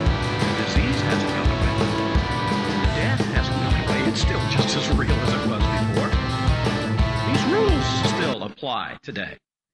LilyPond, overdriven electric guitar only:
\new Staff \with { instrumentName = "Overdriven electric guitar" } { \clef bass \time 4/4 \key g \lydian \tempo 4 = 173 <g, d g b d'>1 | <a, e a cis' e'>2 <g, d g b d'>2 | <a, a>8 a,8 r8 <c c'>4 <dis dis'>8 <d d'>8 a,8 | <a, a>4 <c c'>4 a,8 <a, a>8 <d d'>8 a,8 |
<a, a>8 a,8 r8 <c c'>4 <dis dis'>8 <d d'>8 a,8 | <a, a>4 <c c'>4 <c c'>4 <a, a>8 <c c'>8 | }